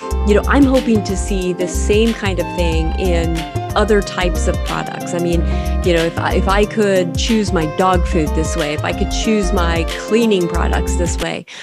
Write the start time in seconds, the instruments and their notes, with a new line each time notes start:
Already playing: analog synth pad F3 C4 G4 A4, kamancheh A4, nylon-string guitar C5, synth texture C5
0.11 sub bass C2, closed hi-hat, darbuka tek, cabasa
0.30 closed hi-hat, darbuka tek
0.43 sub bass C2, nylon-string guitar C4, cabasa
0.62 kick, clap, closed hi-hat, cabasa
0.76 nylon-string guitar D4, clap, closed hi-hat, cabasa
0.95 nylon-string guitar F4, closed hi-hat, darbuka dum
1.09 sub bass C2, kick, darbuka tek, cabasa
1.28 sub bass G1, closed hi-hat, darbuka ka, cabasa
1.42 closed hi-hat, cabasa
1.60 nylon-string guitar D#4, closed hi-hat
1.73 sub bass C2, nylon-string guitar C4, cabasa
1.93 kick, closed hi-hat, cabasa
2.07 clap, closed hi-hat, cabasa
2.26 kick, closed hi-hat, darbuka ka, darbuka dum
2.39 nylon-string guitar D#4, kamancheh A5, cabasa
2.58 sub bass C2, closed hi-hat, cabasa
2.72 sub bass C2, analog synth pad C3, kamancheh G5, kick, closed hi-hat, cabasa
2.90 analog synth pad G3, darbuka tek
3.05 sub bass C2, nylon-string guitar C4, kamancheh F5, cabasa
3.24 kick, closed hi-hat, cabasa
3.35 analog synth pad D#3, nylon-string guitar D4, clap, closed hi-hat, darbuka tek, cabasa
3.55 nylon-string guitar F4, closed hi-hat, darbuka dum
3.70 sub bass C2, kamancheh D#5, kick, darbuka tek, cabasa
3.88 sub bass G1, closed hi-hat, darbuka ka, cabasa
4.02 closed hi-hat, cabasa
4.21 sub bass G1, nylon-string guitar D#4, closed hi-hat
4.35 sub bass C2, nylon-string guitar A#3, kamancheh D5, cabasa
4.54 nylon-string guitar C5, kick, closed hi-hat, cabasa
4.68 kamancheh G5, clap, closed hi-hat, cabasa
4.87 closed hi-hat
5.00 nylon-string guitar C4, kamancheh F5, cabasa
5.19 closed hi-hat, cabasa
5.33 sub bass C2, nylon-string guitar D4, kamancheh D#5, closed hi-hat, cabasa
5.51 nylon-string guitar F4, darbuka tek
5.65 sub bass C2, cabasa
5.84 kamancheh D5, kick, clap, closed hi-hat, cabasa
5.98 kamancheh C5, clap, closed hi-hat, cabasa
6.17 nylon-string guitar D#4, closed hi-hat, darbuka dum
6.30 sub bass C2, nylon-string guitar A#3, kamancheh D5, darbuka tek, cabasa
6.49 sub bass G1, nylon-string guitar C5, closed hi-hat, darbuka ka, cabasa
6.63 closed hi-hat, cabasa
6.82 closed hi-hat
6.95 nylon-string guitar C4, cabasa
7.15 kick, closed hi-hat, cabasa
7.28 nylon-string guitar D4, clap, closed hi-hat, cabasa
7.47 nylon-string guitar F4, kick, closed hi-hat, darbuka ka, darbuka dum
7.61 kamancheh C5, cabasa
7.80 closed hi-hat, cabasa
7.93 sub bass C2, analog synth pad F3, kick, closed hi-hat, cabasa
8.12 nylon-string guitar D#4, darbuka tek
8.19 kamancheh F5
8.25 sub bass C2, nylon-string guitar A3, analog synth pad C4 A4, kamancheh D#5, cabasa
8.45 nylon-string guitar C5, kick, closed hi-hat, cabasa
8.59 clap, closed hi-hat, darbuka tek, cabasa
8.65 analog synth pad G4
8.78 closed hi-hat, darbuka dum
8.90 sub bass C2, nylon-string guitar C4, kamancheh F5, kick, darbuka tek, cabasa
9.10 sub bass G1, closed hi-hat, darbuka ka, cabasa
9.24 nylon-string guitar D4, kamancheh D#5, closed hi-hat, cabasa
9.43 sub bass G1, nylon-string guitar F4, closed hi-hat
9.56 sub bass C2, kamancheh D5, cabasa
9.65 kamancheh D#5
9.74 kamancheh D5, kick, closed hi-hat, cabasa
9.89 kamancheh C5, clap, closed hi-hat, cabasa
10.08 nylon-string guitar D#4, closed hi-hat
10.22 nylon-string guitar A3, kamancheh A4, cabasa
10.41 nylon-string guitar C5, closed hi-hat, cabasa
10.54 sub bass C2, closed hi-hat, darbuka tek, cabasa
10.73 closed hi-hat, darbuka tek
10.87 sub bass C2, nylon-string guitar C4, darbuka ka, cabasa
11.06 kick, clap, closed hi-hat, cabasa
11.20 nylon-string guitar D4, darbuka tek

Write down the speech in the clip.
you know, I'm hoping to see the same kind of thing in other types of products. I mean, you know, if I, if I could choose my dog food this way, if I could choose my cleaning products this way,